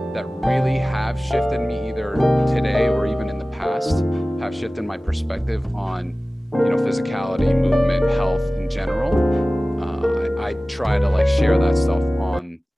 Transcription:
Already playing: F2 F3 A3 D4 G4 C5 D5 G5 A5
0.43 C2 C5 G5
0.47 D5
1.31 D5 F5
1.35 A4
2.14 C2 D#3 A#3 C4
2.19 G4 A#4 G5
2.23 D#5
2.75 D#5
2.79 G4 A#4
3.61 F5, muted upright bass stroke
3.65 A4 C5
3.86 D#3 A3
3.90 F2 C4
3.97 F4
5.07 D#2
5.37 C2
5.64 A#1
6.52 D3 A#3 C4 C5
6.59 A#4
7.38 F1 C4 D4 A#4
7.46 C#5
7.72 D5
8.02 A#4
8.87 C5
9.11 D2 D3 G#3 C4
9.16 F4
10.03 A#4
10.85 C#2
10.90 B4
11.18 C#5
11.38 D#3 B3
11.46 C#4 F4 A#4
12.33 C5

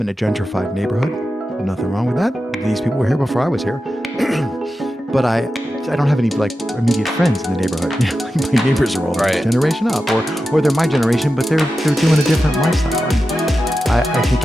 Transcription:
0.26 B3 D#4 F#4 G#4
0.46 D#4
0.55 B3 D#4 F#4 G#4
0.65 E5
0.83 B3 D#4 F#4 B4
1.03 D#4, finger snap
1.12 B3 D#4 F#4 G#4
1.22 D#4
1.41 E5
1.49 B3 D#4 F#4 C#5
1.59 F#4
1.77 B3 D#4 F#4 G#4
1.97 D#4
2.06 B3 D#4 F#4 G#4
2.16 E5
2.34 B3 D#4 F#4 B4
2.54 D#4, finger snap
2.63 B3 D#4 F#4 G#4
2.73 D#4
2.92 E5
3.00 B3 D#4 F#4 C#5
3.10 F#4
3.28 B3 C#4 E4 G#4
3.48 C#4
3.57 B3 C#4 E4 G#4
3.67 G#5
3.85 B3 C#4 E4 G#4 A4
4.05 C#4, finger snap
4.13 B3 C#4 E4 G#4
4.24 C#4
4.42 G#5
4.51 B3 C#4 E4 B4
4.61 G#4
4.79 B3 C#4 E4 G#4
4.99 C#4
5.08 B3 C#4 E4 G#4
5.18 G#5
5.36 B3 C#4 E4 G#4 A4
5.56 C#4, finger snap
5.64 B3 C#4 E4 G#4
5.75 C#4
5.93 G#4
6.02 B3 C#4 E4 A4 B4
6.12 C#4
6.30 A3 C#4 E4 G#4, closed hi-hat
6.50 C#4, closed hi-hat
6.59 A3 C#4 E4 G#4, closed hi-hat
6.69 F#5, closed hi-hat
6.87 A3 C#4 E4 A4, closed hi-hat
6.91 closed hi-hat
6.94 closed hi-hat
7.07 C#4, finger snap, clap, closed hi-hat
7.15 A3 C#4 E4 G#4
7.25 C#4, closed hi-hat
7.35 closed hi-hat
7.44 F#5, closed hi-hat
7.53 A3 C#4 E4 B4
7.63 C#4, closed hi-hat
7.68 closed hi-hat
7.73 closed hi-hat
7.77 A3, closed hi-hat
7.82 C#4 E4 G#4, closed hi-hat
7.92 clap
8.01 C#4, closed hi-hat
8.10 A3 C#4 E4 G#4, closed hi-hat
8.20 F#5, closed hi-hat
8.38 A3 C#4 E4 A4, closed hi-hat
8.42 closed hi-hat
8.45 closed hi-hat
8.58 C#4, finger snap, clap, closed hi-hat
8.66 A3 C#4 E4 G#4
8.76 C#4, closed hi-hat
8.86 closed hi-hat
8.95 F#5, closed hi-hat
9.04 A3 C#4 E4 B4
9.14 E4, closed hi-hat
9.19 closed hi-hat
9.24 closed hi-hat
9.28 A3, closed hi-hat
9.33 C#4 E4 F#4, closed hi-hat
9.52 E4, closed hi-hat
9.61 A3 C#4 E4 F#4, closed hi-hat
9.71 A5, closed hi-hat
9.89 A3 C#4 E4 G#4, closed hi-hat
9.93 closed hi-hat
9.96 closed hi-hat
10.08 E4, finger snap, clap, closed hi-hat
10.17 A3 C#4 E4 F#4
10.27 E4, closed hi-hat
10.37 closed hi-hat
10.46 A5, closed hi-hat
10.55 A3 C#4 E4 A4
10.65 E4, closed hi-hat
10.70 closed hi-hat
10.75 closed hi-hat
10.79 A3, closed hi-hat
10.84 C#4 E4 F#4, closed hi-hat
10.94 clap
11.03 E4, closed hi-hat
11.11 A3 C#4 E4 F#4, closed hi-hat
11.22 A5, closed hi-hat
11.39 A3 C#4 E4 G#4, closed hi-hat
11.44 closed hi-hat
11.47 closed hi-hat
11.59 E4, finger snap, clap, closed hi-hat, reverse cymbal
11.68 A3 C#4 E4 F#4
11.78 F#4, snare, closed hi-hat
11.88 E4, closed hi-hat
11.97 B4, snare, closed hi-hat
12.06 A3 C#4 E4 A4, snare
12.16 E4, closed hi-hat
12.21 closed hi-hat
12.26 B4, snare, closed hi-hat
12.30 G#3, closed hi-hat
12.35 E3 B3 D#4 E4 F#4 D#5 G#5, kick, snare, closed hi-hat
12.54 closed hi-hat
12.62 E3 G#3 B3 D#4 E4 F#4 D#5 B5, closed hi-hat
12.73 kick, snare, closed hi-hat
12.90 E3 G#3 B3 D#4 E4 F#4 G#4 D#5 F#5, closed hi-hat
12.95 closed hi-hat
12.98 closed hi-hat
13.10 kick, snare, closed hi-hat
13.19 G#3 B3 D#4 F#4
13.29 E3 E4 F#4 D#5 G#5, closed hi-hat
13.39 E5, closed hi-hat
13.48 kick, snare, closed hi-hat
13.57 E3 G#3 B3 D#4 E4 F#4 B4 D#5 G#5
13.67 F#5, closed hi-hat
13.72 closed hi-hat
13.77 F#5, closed hi-hat
13.81 G#3, closed hi-hat
13.85 E3 B3 D#4 E4 F#4 D#5 G#5, kick, snare, closed hi-hat
14.05 G#5, closed hi-hat
14.13 E3 G#3 B3 D#4 E4 F#4 D#5 B5, closed hi-hat
14.24 kick, snare, closed hi-hat

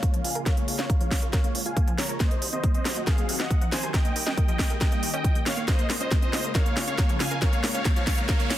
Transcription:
Already playing: C#3 G#3 A#3 F4 C#5 F5
0.03 A#3, kick, closed hi-hat
0.14 F3, closed hi-hat
0.24 A#1 F5 G#5, open hi-hat
0.35 A#1 A#4, closed hi-hat
0.46 A#4 C#5 F5, kick, snare, closed hi-hat
0.57 A#3, closed hi-hat
0.68 A#1, open hi-hat
0.79 A#1 C#4 C#5 F5, snare, closed hi-hat
0.90 A#3, kick, closed hi-hat
1.01 F3 C#5 F5, closed hi-hat
1.11 A#1, kick, snare, open hi-hat
1.22 G#1 A#4, closed hi-hat
1.33 A#4 C#5 F5, kick, snare, closed hi-hat
1.44 A#3, closed hi-hat
1.55 A#1, open hi-hat
1.66 A#1 F4 F5 G#5, closed hi-hat
1.77 A#3, kick, closed hi-hat
1.88 F3, closed hi-hat
1.98 A#1 C#5 A#5, snare, open hi-hat
2.09 A#1 A#4, closed hi-hat
2.20 D#3 F#3 A#3 C4 F#4 C5 D#5, kick, snare, closed hi-hat
2.31 A#3, closed hi-hat
2.42 C2, open hi-hat
2.53 C2 C4 C5 D#5, closed hi-hat
2.64 A#3, kick, closed hi-hat
2.74 C4 C5 D#5, closed hi-hat
2.85 C2, cross-stick, snare, open hi-hat
2.96 A#1 A#3, closed hi-hat
3.07 G#4 A#4 F5, kick, snare, closed hi-hat
3.18 A#3, closed hi-hat
3.29 C2, open hi-hat
3.40 C2 C4 D#5 F#5, snare
3.51 A#3, kick, closed hi-hat
3.61 F3, closed hi-hat
3.72 C2 C5 G#5, snare, open hi-hat
3.83 C2 A#4, closed hi-hat
3.94 G3 A#3 G4 A#4 D#5 G5, kick, snare, closed hi-hat
4.05 A#3, closed hi-hat
4.16 D#2, open hi-hat
4.27 D#2 C#4 D#5 G5, snare
4.37 A#3, kick, closed hi-hat
4.48 F3 D#5 G5, closed hi-hat
4.59 D#2, kick, cross-stick, snare, open hi-hat
4.70 C#2 A#4, closed hi-hat
4.81 A#4 D#5 G5, kick, snare, closed hi-hat
4.92 A#3, closed hi-hat
5.03 D#2, open hi-hat
5.14 D#2 C#4 D#5 G5, closed hi-hat
5.24 F3, kick, closed hi-hat
5.35 A#2, closed hi-hat
5.46 D#2 C#5 F5, snare, open hi-hat
5.57 D#2 A#3, closed hi-hat
5.68 C#3 G#3 A#3 F4 C5 D#5, kick, snare, closed hi-hat, riser
5.79 A#3, closed hi-hat
5.90 A#1, snare, open hi-hat
6.01 A#1 C#4 C5 D#5, closed hi-hat
6.11 A#3, kick, snare, closed hi-hat
6.22 C4 C5 D#5, closed hi-hat
6.33 A#1, snare, open hi-hat
6.44 G#1 A#3, closed hi-hat
6.55 A#4 C#5 F5, kick, snare, closed hi-hat
6.66 A#3, closed hi-hat
6.77 A#1, snare, open hi-hat
6.87 A#1 C#4 C#5 F5, closed hi-hat
6.98 A#3, kick, snare, closed hi-hat
7.09 F3, closed hi-hat
7.20 A#1 F5 G#5, snare, open hi-hat
7.31 A#1 A#4, closed hi-hat
7.42 A#4 C#5 F5, kick, snare, closed hi-hat
7.53 A#3, closed hi-hat
7.64 A#1, snare, open hi-hat
7.74 A#1 C#4 C#5 F5, closed hi-hat
7.85 A#3, kick, snare, closed hi-hat
7.96 F3 C#5 F5, closed hi-hat
8.07 A#1, kick, snare, open hi-hat
8.18 G#1 A#4, closed hi-hat
8.29 A#4 C#5 F5, kick, snare, closed hi-hat
8.40 A#3, closed hi-hat
8.51 A#1, snare, open hi-hat

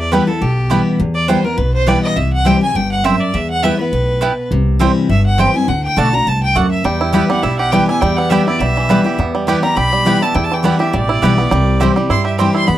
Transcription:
Already playing: E2
0.00 D5
0.12 E3 G3 B3 E4 B4 G5
0.27 B3 E4 A4
0.41 B1 B2 G4
0.70 E3 G3 B3 E4 B4 G5
1.00 E2
1.14 D5
1.28 E3 G3 B3 E4 B4 C5 G5
1.44 B3 E4 A#4
1.57 B1 B2 B4
1.74 C5
1.86 E3 G3 B3 E4 B4 D5 G5
2.03 D#5
2.16 C2 C3 E5
2.33 F#5
2.45 E3 G3 C4 E4 C5 G5
2.61 C4 E4 G#5
2.75 G1 G2 G5
2.92 F#5
3.04 F#2 C4 E4 C5 E5 G5
3.20 D5
3.34 E2 E5
3.50 F#5
3.63 E3 G3 B3 E4 B4 E5 G5
3.79 B3 E4 B4
3.92 B1 A2
4.21 B2 B3 E4 B4 G5
4.51 C2 C3
4.79 E3 G3 C4 E4 C5 G5
5.09 G1 G2 E5
5.26 F#5
5.38 E3 G3 C4 E4 C5 G5
5.54 C4 E4 G#5
5.68 D2 D3 F#5
5.84 G5
5.96 B1 D3 A3 D4 F#4 D5 F#5 A5
6.13 D4 F#4 A#5
6.26 C2 G2 A5
6.43 G5
6.55 D2 F#2 A3 F#4 D5 F#5
6.71 E5
6.84 E2 G3 G5
7.01 E4
7.13 E3 G3 B3 E4 G4 B4 G5
7.29 G3 B3 E4 F#5
7.43 B1 B2 E4 E5
7.58 G4 F#5
7.71 E3 G3 B3 E4 B4 G5
7.87 B3 E4 G#5
8.01 E2 G3 G5
8.16 B3 F#5
8.30 E3 G3 B3 E4 G4 B4 E5 G5
8.47 B3 E4 D5
8.59 B1 B2 G3 E5
8.77 E3
8.89 E3 G3 B3 E4 B4 G5
9.04 B3 E4 G4
9.18 E2 B3
9.35 G3
9.47 E3 G3 B3 E4 G4 B4 G5
9.63 G3 B3 E4 A#5
9.76 B1 B2 G4 B5
9.93 G3
10.05 E3 G3 B3 E4 G4 B4 G5
10.21 B3 E4 A5
10.34 E2 E4 G5
10.44 A5
10.52 E3 G5
10.63 E3 G3 B3 E4 B4 F#5 G5
10.79 B3 E4 G4 E5
10.93 A1 B2 G3 D5
11.09 E4
11.22 B1 E3 G3 B3 E4 G4 B4 G5
11.38 B3 E4
11.51 C2 C3 G3
11.80 E3 G3 C4 E4 G4 C5 G5
11.96 G3 C4 E4
12.10 G2 E4 C6
12.25 G4 E5
12.38 E3 G3 C4 E4 C5 G5
12.54 E4 C6
12.66 E2 B3 B5

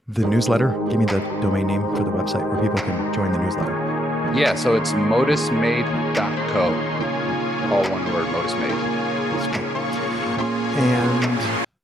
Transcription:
0.22 G#3 D#4 G4 A#4 C5 G5
0.26 C5
0.86 G#3 D#4 G4 A#4
0.90 C5
1.09 clap
1.30 G#3 D#4 G4 C5 A#5
1.91 G#3 D#4 G4 A#4 C5 G5
2.54 G#3 D#4 G4 A#4 C5
2.78 clap
2.99 G#3 D#4 G4 C5 A#5
3.60 D#3 A#3 D#4 F4 G#4 C#5 G#5
4.24 D#3 A#3 F4 G#4 C#5
4.47 clap
4.68 A#3 D#4 G#4 C#5 C6
5.29 D#3 A#3 D#4 F4 G#4 C#5 G#5 C6
5.93 D#3 A#3 F4 G#4 C#5
6.16 clap
6.37 A#3 D#4 G#4 C#5 C6
6.68 D#3 A#3 F4 G#4 C#5
6.98 C#3 A#3 D#4 F4 G#4 C#5 G#5
7.62 C#3 A#3 D#4 F4
7.66 C#5
7.85 clap
8.06 A#3 F4 G#4 C#5 C#6
8.67 C#3 A#3 D#4 F4 G#4 A#4 C#5 G#5
9.31 C#3 A#3 D#4 F4
9.35 C#5
9.54 clap
9.75 A#3 F4 G#4 C#5 C#6
10.37 A#2 A#3 C#4 F4 G#4 C#5 G#5, riser
10.41 C6
11.00 A#2 A#3 C#4 G#4
11.04 C6
11.23 clap
11.44 A#3 F4 G#4 C#5 C6

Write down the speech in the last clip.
the newsletter, give me the domain name for the website where people can join the newsletter. Yeah. So it's modusmade.co, hmm. all one word, modus made. Sweet. And